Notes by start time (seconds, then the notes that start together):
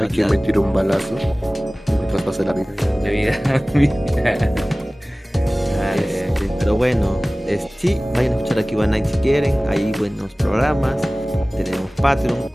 0.29 B1 D3 F#3 A3 C#4, kick, closed hi-hat
0.92 snare, closed hi-hat
1.23 A1, kick
1.42 D3 F#3 A3 C#4
1.55 closed hi-hat
1.74 muted fingered electric bass stroke, snare
1.87 A1 D3 F#3 A3 C#4, kick, closed hi-hat
2.18 snare, closed hi-hat
2.81 G1 D3 F#3 A3 B3, kick, closed hi-hat
3.13 D3 F#3 A3 B3
3.45 snare, closed hi-hat
3.76 F#1, kick
4.08 kick, closed hi-hat
4.28 muted fingered electric bass stroke
4.39 F#1, kick, closed hi-hat
4.71 snare, closed hi-hat
5.34 F#1 E3 F#3 A#3 C#4, kick, closed hi-hat
5.66 closed hi-hat
5.97 snare, closed hi-hat
6.29 E1, kick
6.48 E3 F#3 A#3 C#4
6.60 kick, closed hi-hat
6.79 muted fingered electric bass stroke, snare
6.92 E1 E3 F#3 A#3 C#4, kick, closed hi-hat
7.24 snare, closed hi-hat
7.87 B1 D3 F#3 A3 C#4, kick, closed hi-hat
8.18 D3 F#3 A3 C#4
8.50 snare, closed hi-hat
8.81 A1, kick
9.13 kick, closed hi-hat
9.33 muted fingered electric bass stroke
9.45 A1, kick, closed hi-hat
9.76 snare, closed hi-hat
10.39 B1 D3 F#3 A3 C#4, kick, closed hi-hat
11.03 snare, closed hi-hat
11.34 A1, kick
11.52 D3 F#3 A3 C#4
11.66 closed hi-hat
11.85 muted fingered electric bass stroke, snare
11.97 A1 D3 F#3 A3 C#4, kick, closed hi-hat
12.29 snare, closed hi-hat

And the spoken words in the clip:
Hay quien ya- me tira un balazo y me traspase la vida. De vida. Ay, Este, pero bueno, es, sí, vayan a escuchar aquí Night si quieren. Hay buenos programas. Tenemos Patreon.